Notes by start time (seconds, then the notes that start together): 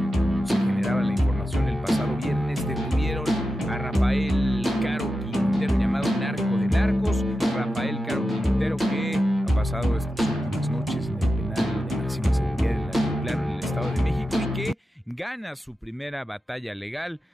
Already playing: C3 G3
0.14 E2 C3 G3, kick, closed hi-hat
0.48 G2 C3 G3, snare, closed hi-hat
0.83 E2 C3 G3, closed hi-hat
1.17 F1 F2 C3, kick, closed hi-hat
1.53 D2 F2 C3, kick, closed hi-hat
1.87 D2 F2 D3, snare, closed hi-hat
2.22 D2 F2 D3, closed hi-hat
2.56 D2 F2 C3, closed hi-hat
2.76 snare
2.91 D2 F2 C3, kick, closed hi-hat
3.26 C2 F2 C3, snare, closed hi-hat
3.60 D2 F2 C3, closed hi-hat
3.94 C2 C3 G3, kick, closed hi-hat
4.30 C2 C3 G3, kick, closed hi-hat
4.64 C2 C3 A3, snare, closed hi-hat
4.99 C2 C3 A3, closed hi-hat
5.33 E2 C3 G3, closed hi-hat
5.53 snare
5.68 E2 C3 G3, kick, closed hi-hat
6.03 G2 C3 G3, snare, closed hi-hat
6.37 G2 C3 G3, closed hi-hat
6.71 A2 C3 G3, kick, closed hi-hat
7.05 A2 C3 G3, kick, closed hi-hat
7.40 A#2 C3 A3, snare, closed hi-hat
7.75 A#2 C3 A3, closed hi-hat
8.10 A2 C3 G3, closed hi-hat
8.29 snare
8.44 A2 C3 G3, kick, closed hi-hat
8.79 G2 C3 G3, snare, closed hi-hat
9.13 G2 C3 G3, closed hi-hat
9.48 F1 F2 C3, kick, closed hi-hat
9.82 F1 F2 C3, kick, closed hi-hat
10.17 F1 F2 D3, snare, closed hi-hat
10.53 F1 F2 D3, closed hi-hat
10.87 A1 F2 C3, closed hi-hat
11.21 A1 F2 C3, kick, closed hi-hat
11.56 C2 F2 C3, snare, closed hi-hat
11.89 C2 F2 C3, closed hi-hat
12.24 D2 F2 C3, kick, closed hi-hat
12.58 D2 F2 C3, kick, closed hi-hat
12.93 D2 F2 D3, snare, closed hi-hat
13.27 D2 F2 D3, closed hi-hat
13.61 D2 F2 C3, closed hi-hat
13.82 snare
13.96 D2 F2 C3, kick, closed hi-hat
14.29 C2, snare, closed hi-hat
14.34 F2 C3
14.65 C2 F2 C3, closed hi-hat